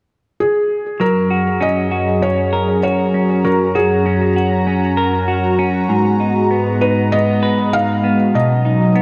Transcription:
0.40 G#4
0.99 F#2 F#3 C#4 G#4 A#4 A#5
1.31 F#4
1.61 C#4 D#5
1.91 F#4
2.22 C#4 C#5
2.53 A#4
2.83 F#4 C#5
3.14 C#4
3.44 F#3 F#4 A#4
3.75 F#4 G#4
4.06 C#4
4.36 F#4
4.67 C#4
4.97 A#4
5.28 F#4
5.59 C#4
5.89 G#2 G#3 B3
6.20 D#4
6.51 B3
6.81 D#4 B4
7.12 B3 D#5
7.43 B4
7.73 D#4 F5
8.04 B3
8.34 B2 F#3 C#4 D#4 D#5
8.65 D#4
8.95 B3

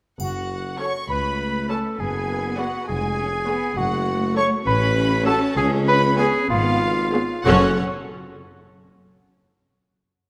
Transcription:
0.20 F#1 F#4 F#5, triangle
0.80 C#4 A4 C#5 C#6
1.10 C#2 A3 B4 B5
1.69 C#4 A4 C#5 A5
1.99 F#1 B3 G#4 G#5
2.57 B3 F#4 G#4 D5 F#5
2.88 F1 G#3 G#4 G#5
3.18 C#4
3.47 B3 G#4 C#5
3.76 F#1 A3 F#4 F#5
4.36 A3 A4 C#5 C#6
4.66 A1 C#4 B4 B5
5.26 A3 F#4 A4 C#5 A5
5.57 C#2 G#4 G#5
5.88 B4 B5
6.18 B3 G#4 C#5 G#5
6.50 G#1 B3 F4 F5
7.14 B3 G#4 C#5
7.45 F#1 F#2 C#4 F#4 A4 C#5 F#5 F#6

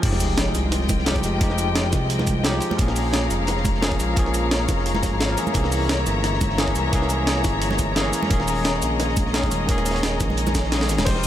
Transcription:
0.01 F1 F3 G#3 D#4 F4 D#5 G5, kick, closed hi-hat, crash, sub drop
0.05 G4
0.12 snare
0.20 closed hi-hat, open hi-hat, cabasa
0.37 snare, closed hi-hat
0.55 C2, closed hi-hat, cabasa
0.72 snare, closed hi-hat
0.81 snare
0.89 kick, closed hi-hat, high conga, cabasa
0.99 snare
1.06 F3 G#3 D#4 G4, snare, closed hi-hat
1.16 kick, closed hi-hat
1.23 F1, closed hi-hat, cabasa
1.39 F1 F3 G#3 D#4, kick, closed hi-hat
1.43 G4
1.50 snare
1.58 closed hi-hat, cabasa
1.75 snare, closed hi-hat
1.92 C2, kick, snare, closed hi-hat, cabasa
2.10 closed hi-hat
2.19 snare, high conga
2.27 kick, closed hi-hat, cabasa
2.43 F3 G#3 D#4 G4, snare, closed hi-hat
2.60 closed hi-hat, cabasa
2.70 snare, high conga
2.77 A#1 F3 A#3 C#4 C#5 F5 A#5, kick, closed hi-hat
2.82 G#4
2.88 snare
2.96 closed hi-hat, open hi-hat, cabasa
3.13 snare, closed hi-hat
3.30 F1, closed hi-hat, cabasa
3.47 snare, closed hi-hat
3.57 snare
3.65 kick, closed hi-hat, high conga, cabasa
3.75 snare
3.81 F3 A#3 C#4 G#4, snare, closed hi-hat
3.91 kick, closed hi-hat
4.00 A#1, closed hi-hat, cabasa
4.15 A#1 F3 A#3 C#4, kick, closed hi-hat
4.19 G#4
4.26 snare
4.34 closed hi-hat, cabasa
4.51 snare, closed hi-hat
4.68 F1, kick, snare, closed hi-hat, cabasa
4.77 snare
4.86 closed hi-hat
4.95 snare, high conga
5.03 kick, snare, closed hi-hat, cabasa
5.12 G#1
5.20 snare, closed hi-hat
5.28 F3 A#3 C#4 A#4
5.37 E3 G#3 A#3 C#4 G#4 E5, closed hi-hat, cabasa
5.47 high conga, cabasa
5.53 C2 E3 A#3 C#4, kick, closed hi-hat
5.57 G#4
5.64 snare
5.72 closed hi-hat, open hi-hat, cabasa
5.89 snare, closed hi-hat
6.07 G1, closed hi-hat, cabasa
6.24 snare, closed hi-hat
6.33 snare
6.41 kick, closed hi-hat, high conga, cabasa
6.50 snare
6.57 E3 A#3 C#4 G#4, snare, closed hi-hat
6.68 kick, closed hi-hat
6.76 C2, closed hi-hat, cabasa
6.90 C2 E3 A#3 C#4, kick, closed hi-hat
6.95 G#4
7.02 snare
7.09 closed hi-hat, cabasa
7.27 snare, closed hi-hat
7.44 G1, kick, snare, closed hi-hat, cabasa
7.62 closed hi-hat
7.71 snare, high conga
7.79 kick, closed hi-hat, cabasa
7.95 E3 A#3 C#4 G#4, snare, closed hi-hat
8.13 closed hi-hat, cabasa
8.23 snare, high conga
8.28 D#1 D#3 A#3 C#4 D#5, kick, closed hi-hat
8.33 G#4
8.40 snare
8.48 closed hi-hat, open hi-hat, cabasa
8.65 snare, closed hi-hat
8.82 A#1, closed hi-hat, cabasa
9.00 snare, closed hi-hat
9.09 snare
9.17 kick, closed hi-hat, high conga, cabasa
9.26 snare
9.33 D#3 A#3 C#4 G#4, snare, closed hi-hat
9.43 kick, closed hi-hat
9.51 D#1, closed hi-hat, cabasa
9.66 D#1 D#3 A#3 C#4, kick, closed hi-hat
9.71 G#4
9.78 snare, closed hi-hat
9.85 snare, closed hi-hat, cabasa
9.91 snare, closed hi-hat
9.95 snare, closed hi-hat
10.03 snare, closed hi-hat
10.20 A#1, kick, snare, closed hi-hat, cabasa
10.30 snare, high conga
10.37 closed hi-hat
10.47 snare, high conga, cabasa
10.55 kick, snare, closed hi-hat, cabasa
10.64 snare
10.71 D#3 A#3 C#4 G#4, snare, closed hi-hat, open hi-hat
10.81 snare
10.89 G#1, snare, closed hi-hat, cabasa
10.99 D#1, snare, closed hi-hat, high conga, cabasa
11.04 F1 F3 G#3 D#4 C5 F5 G5 D#6, kick, closed hi-hat, crash
11.09 G4
11.15 snare

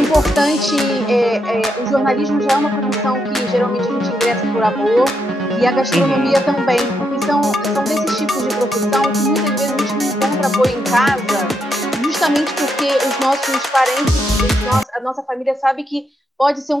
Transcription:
Already playing: G#3 F#4 C#5 G#5
0.04 snare, closed hi-hat
0.14 G#1 F#4, open hi-hat, ride
0.25 G#1 F#3 F#4, snare, closed hi-hat, high woodblock
0.36 G#3 G#4, crash
0.47 G#3
0.55 G#3 G#5
0.68 G#4 D#5
0.79 G#3, clap
0.89 G#3 G#4
1.00 G#3 A3
1.11 G#3
1.22 G#3 A4
1.32 G#3
1.43 F#4
1.54 G#3
1.64 G#3, clap
1.86 G#3
1.97 G#3
2.07 G#3 G#4
2.18 G#3
2.29 G#3
2.40 G#4
2.50 G#3 D#4, clap
2.61 G#4
2.72 G#3
2.82 G#3 C4
2.93 G#3 A4, clap
3.04 G#3
3.15 F#4
3.25 G#3
3.36 G#3 D#4, clap
3.47 F#3
3.57 G#3
3.68 G#3
3.79 F#3 F#4 A#4
3.90 C#4
3.96 C#5
4.00 F#3 C#4
4.11 A#4
4.22 C#4 F#4, clap
4.32 F#3 C#5
4.43 G#3 C#4
4.54 F#3 C#4
4.64 F#3 C5
4.75 C#4
4.86 G#4
4.97 C#4 F#4
5.07 C#4, clap
5.29 F#3 C#4
5.39 F#3 C#4
5.50 F#3 C#5
5.61 F#3 C#4
5.72 C#4 F#4
5.82 C5
5.93 C#4, clap
6.04 C#5
6.14 F#3 C#4
6.25 A#3 C#4
6.36 F#3 C5, clap
6.47 F#3 C#4
6.57 F#3 A#4
6.68 F#3 C#4
6.79 C#4, clap
6.90 F#3
7.00 F#3 C#4
7.11 C#4
7.22 G#3 G#4, snare, closed hi-hat, riser, high woodblock
7.32 G#3
7.43 G#3, open hi-hat
7.51 G#4 D#5, closed hi-hat, high woodblock
7.64 G#3, snare, closed hi-hat
7.75 G#3 G#4, closed hi-hat
7.86 G#3 A3, open hi-hat
7.97 G#3, closed hi-hat, high woodblock
8.07 G#3 A4, snare, closed hi-hat
8.18 G#3, closed hi-hat
8.29 F#4, open hi-hat, high woodblock
8.39 G#3, closed hi-hat
8.50 G#3, snare, closed hi-hat
8.61 closed hi-hat
8.72 G#3, open hi-hat, high woodblock
8.82 G#3, closed hi-hat
8.93 G#3 G#4, snare, closed hi-hat
9.04 G#3, high woodblock
9.14 G#3, open hi-hat
9.25 G#4, closed hi-hat
9.36 G#3 D#4, snare, closed hi-hat
9.47 G#4, closed hi-hat, high woodblock
9.57 G#3, open hi-hat
9.68 G#3 C4, closed hi-hat
9.79 G#3 A4, snare, closed hi-hat, high woodblock
9.89 G#3, closed hi-hat
10.00 F#4, open hi-hat
10.11 G#3, closed hi-hat
10.22 G#3 D#4, snare, closed hi-hat, high woodblock
10.32 F#3, closed hi-hat
10.43 G#3, open hi-hat
10.54 G#3, closed hi-hat, high woodblock
10.64 F#3 F#4 A#4, kick, snare, closed hi-hat
10.75 C#4
10.86 F#3 C#4, snare, open hi-hat
10.92 C#5
10.97 A#4, closed hi-hat, high woodblock
11.07 C#4 F#4, kick, snare, closed hi-hat
11.18 F#3 C#5, closed hi-hat
11.29 G#3 C#4, snare, open hi-hat, high woodblock
11.39 F#3 C#4, closed hi-hat
11.50 F#3 C5, kick, snare, closed hi-hat
11.61 C#4, closed hi-hat
11.72 G#4, snare, open hi-hat, high woodblock
11.82 C#4 F#4, closed hi-hat
11.93 C#4, kick, snare, closed hi-hat
12.04 closed hi-hat, high woodblock
12.14 F#3 C#4, snare, open hi-hat
12.25 F#3 C#4, closed hi-hat
12.36 F#3 C#5, kick, snare, closed hi-hat
12.47 F#3 C#4, snare, high woodblock
12.57 C#4 F#4, snare, open hi-hat
12.68 C5, snare, closed hi-hat
12.79 C#4, kick, snare, closed hi-hat, high woodblock
12.89 C#5, snare, closed hi-hat
13.00 F#3 C#4, snare, open hi-hat
13.11 A#3 C#4, snare, closed hi-hat
13.22 F#3 C5, kick, snare, closed hi-hat, high woodblock
13.32 F#3 C#4, snare, closed hi-hat
13.43 A#4, snare, open hi-hat
13.54 F#3 C#4, snare, closed hi-hat, high woodblock
13.64 C#4, kick, snare, closed hi-hat
13.75 F3, snare, closed hi-hat
13.86 C#4, snare, open hi-hat
13.97 F#3 C#4, snare, closed hi-hat, high woodblock
14.07 G#3 G#4, kick, closed hi-hat, crash, downlifter, high woodblock
14.18 G#3
14.29 G#1 G#3, open hi-hat
14.39 G#1 G#3 G#4, closed hi-hat, high woodblock
14.50 G#3, kick, clap, closed hi-hat
14.61 G#4, closed hi-hat
14.72 G#2 G#3 A3, open hi-hat

